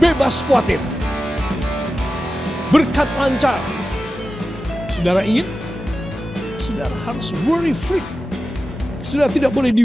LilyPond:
<<
  \new Staff \with { instrumentName = "Electric slide guitar" } { \time 4/4 \key a \lydian \tempo 4 = 123 r1 | r1 | a'8 gis'4 e''8 cis''8 a'8 b'4 | cis''8 b'8 a'4 gis'8 fis'8 fis'8. r16 |
r1 | }
  \new Staff \with { instrumentName = "Distorted electric guitar" } { \clef bass \time 4/4 \key a \lydian <e, b, e>4. <e, b,>16 <e, b,>16 <d a d'>8. <b, fis>16 <e, b,>16 <d a d'>8 <e, b,>16 | <e, b, e>4. <e, b,>16 <e, b,>16 <ais, eis ais>4 <e, b, e>8 <d a>16 <g, d>16 | <a, e a>8 <a, e>8 <a, e>8 <a, e>8 <a, e>8 <a, e>8 <a, e>8 <a, e>8 | <a, e>8 <a, e>8 <a, e>8 <a, e>8 <a, e>8 <a, e>8 <a, e>8 <a, e>8 |
<e, b, e>8 <e, b,>8 <e, b,>8 <e, b,>8 <e, b,>8 <e, b,>8 <e, b,>8 <e, b,>8 | }
  \new Staff \with { instrumentName = "Distorted electric guitar" } { \clef bass \time 4/4 \key a \lydian <e, b, e>4. <e, b,>16 <e, b,>16 <d a d'>8. <b, fis>16 <e, b,>16 <d a d'>8 <e, b,>16 | <e, b, e>4. <e, b,>16 <e, b,>16 <ais, eis ais>4 <e, b, e>8 <d a>16 <g, d>16 | r1 | r1 |
r1 | }
  \new Staff \with { instrumentName = "Picked electric bass" } { \clef bass \time 4/4 \key a \lydian e,,4. e,,16 e,,16 d,8. b,,16 e,,16 d,8 e,,16 | e,,4. e,,16 e,,16 ais,,4 e,,8 d,16 g,,16 | a,,8 a,,8 a,,8 a,,8 a,,8 a,,8 a,,8 a,,8 | a,,8 a,,8 a,,8 a,,8 a,,8 a,,8 a,,8 a,,8 |
e,,8 e,,8 e,,8 e,,8 e,,8 e,,8 e,,8 e,,8 | }
  \new DrumStaff \with { instrumentName = "Drums" } \drummode { \time 4/4 <hh bd>8 hh8 <hh sn>8 hh8 <hh bd>8 hh16 bd16 <hh sn>16 bd16 hh8 | <hh bd>8 hh8 <hh sn>8 hh16 sn16 <hh bd>8 hh8 sn8 sn16 sn16 | <cymc bd>4 <hh sn>16 sn16 bd8 <hh bd>4 <hh sn>4 | <hh bd>4 <hh sn>8 bd8 <hh bd>4 <hh sn>4 |
<hh bd>4 <hh sn>16 sn16 bd8 <hh bd>4 <hh sn>4 | }
>>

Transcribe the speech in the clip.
bebas khawatir. Berkat lancar. Saudara ingin? Ya, saudara harus worry free. Saudara tidak boleh di